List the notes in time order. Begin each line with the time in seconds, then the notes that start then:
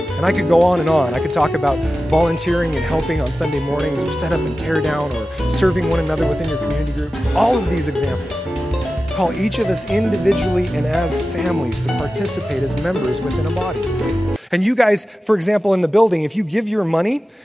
0.08 F#2 B4, kick, hi-hat pedal, ride
0.25 F3 B3 D4 G#4
0.35 C#2, kick, ride
0.61 F2, kick, hi-hat pedal, ride
0.70 snare
0.77 F4, muted upright bass stroke, snare, ride
0.87 F#2 F#4, kick, ride
0.97 snare
1.06 snare
1.14 E2 G#4, kick, hi-hat pedal, ride
1.30 muted upright bass stroke, ride
1.40 A1 F#4, kick, ride
1.67 C#2, kick, hi-hat pedal, ride
1.71 E4
1.77 A1
1.83 F#1 F#3 A3 D4, kick
1.94 B1, kick, snare, ride
2.10 A4, kick, ride
2.20 A1 B4, kick, hi-hat pedal, ride
2.36 ride
2.47 A#1 C5, kick, ride
2.63 snare
2.73 F1 A#4, kick, hi-hat pedal, ride
2.89 A3 C#4 G#4 B4, snare, ride
2.99 A1 A4, kick, snare, ride
3.15 kick
3.26 B1, kick, hi-hat pedal, ride
3.42 A4, ride
3.52 C#2 B4, kick, ride
3.70 A3 C#4 G#4 B4
3.79 D2 C#5, kick, hi-hat pedal, ride
3.95 D#3 A3 C#4 F#4, ride
4.05 D#2 B4, kick, ride
4.21 snare
4.31 C#2 D#3 A3 C#4 F#4 A4, kick, hi-hat pedal, ride
4.47 ride
4.58 G#2 F#3 C4 E4, kick, ride
4.75 G#4
4.84 E2 F#3 C4 E4 C5, kick, hi-hat pedal, ride
5.00 ride
5.11 C#2 C#5, kick, ride
5.38 B1 G#3 B3 E4 B4, kick, hi-hat pedal, ride
5.53 snare, ride
5.64 G#1, kick
5.80 G#4, snare
5.91 C#2 C#5, kick, hi-hat pedal, ride
6.07 ride
6.17 B1 A3 D4 F#4, kick, ride
6.22 E5
6.27 A1
6.35 F#1
6.44 A1, kick, hi-hat pedal, ride
6.48 D5
6.61 G#3 D4 E4
6.70 A#1, kick, ride
6.86 ride
6.96 D2, hi-hat pedal
7.05 A#1
7.13 G#1, snare
7.24 A1 A3 C#4 G#4 B4, kick, crash
7.33 snare
7.42 snare
7.50 C#2 A4, kick, snare, hi-hat pedal, ride
7.66 A3 C#4 G#4 B4, kick
7.77 E2, kick, ride
7.95 G#4
8.02 F#2, kick, hi-hat pedal, ride
8.07 B4
8.11 E2
8.19 C#2, snare
8.29 F2 D5, kick, ride
8.45 D3 C4 F4 A4
8.55 D#2, kick, snare, hi-hat pedal, ride
8.71 C5, muted upright bass stroke, kick, ride
8.81 D2, kick, snare, ride
8.85 E5
8.97 kick
9.08 C#2 D5, kick, hi-hat pedal, ride
9.24 F#3 B3 E4, snare
9.34 C2, kick, ride
9.54 C5
9.61 B1 E5, kick, hi-hat pedal, ride
9.77 muted upright bass stroke, ride
9.87 G1 E5, kick, ride
10.04 F#3 B3 E4
10.14 C2, kick, hi-hat pedal, ride
10.31 F#3 B3 D4 D5
10.40 G#1 F#5, kick, ride
10.67 B1 F#3 B3 D4, kick, hi-hat pedal, ride
10.93 C#2 F5, kick, ride
11.02 C#5
11.10 G#4, snare
11.19 F2 F4, kick, hi-hat pedal, ride
11.29 snare
11.38 E4, snare
11.46 F#2 F#3 B3 E4 A4, kick, ride
11.72 B2, kick, hi-hat pedal, ride
11.88 F#3 B3 E4 A4 F#5, ride
11.98 A2 E5, kick, ride
12.16 G#4
12.25 F#2 C#5, kick, hi-hat pedal, ride
12.40 E5, ride
12.51 B1, kick, ride
12.56 D5
12.69 F#3 A3 D4
12.77 D2, kick, hi-hat pedal, ride
12.94 G#3 C4 D4 A4
13.04 A#1 G#4, kick, ride
13.22 C4
13.30 G1 F4, kick, hi-hat pedal, ride
13.47 G#4, ride
13.57 A1, kick, ride
13.61 A4
13.76 G#4
13.83 E1 F#4, kick, hi-hat pedal, ride
13.93 snare
13.99 A3 C#4 G#4 B4, snare, ride
14.03 E4
14.09 F#1, kick, ride
14.27 A3 C#4 G#4 B4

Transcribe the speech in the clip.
and I could go on and on. I could talk about volunteering and helping on Sunday mornings, or set up and tear down, or serving one another within your community groups. All of these examples call each of us individually and as families to participate as members within a body. And you guys, for example, in the building, if you give your money